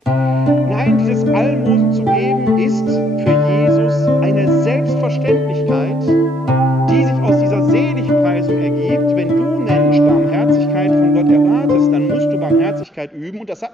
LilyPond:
\new Staff \with { instrumentName = "Nylon-string guitar" } { \time 4/4 \key c \major \tempo 4 = 75 c8 d'8 a8 d'8 a8 g'8 a8 d'8 | d8 e'8 c'8 e'8 c'8 a'8 c'8 e'8 | c8 e'8 d'8 e'8 d'8 a'8 d'8 e'8 | d8 e'8 d'8 e'8 d'8 c''8 d'8 e'8 | }